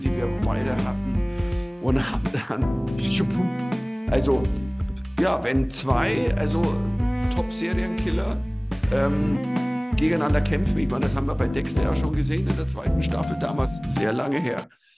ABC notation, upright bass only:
X:1
M:4/4
L:1/16
Q:"Swing 16ths" 1/4=82
K:Am
V:1 name="Upright bass" clef=bass
G,,,2 G,,,4- G,,, z4 A,,, z2 A,,,2- | A,,,3 z3 C,,6- C,, z3 | A,,,2 A,,,4- A,,, z4 A,,, B,,,2 ^G,,,2 | A,,,3 z3 B,,,2 G,,,4 G,,,4 |
C,,2 C,,4 D,,4 z C,, z4 |]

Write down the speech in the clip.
die wir beide hatten. Und haben dann, also, ja, wenn zwei, also Top-Serienkiller, ähm, gegeneinander kämpfen. Ich meine, das haben wir bei Dexter ja schon gesehen in der zweiten Staffel, damals sehr lange her.